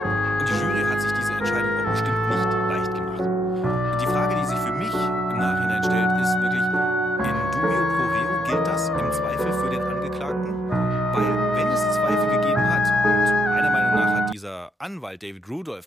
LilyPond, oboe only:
\new Staff \with { instrumentName = "Oboe" } { \time 4/4 \key b \dorian \tempo 4 = 67 aes'4. ais'8 a'4. r8 | d''4 e''4 fis''2 | cis''4. dis''8 d''4. r8 | \key gis \dorian dis''2 gis''4 fis''4 | }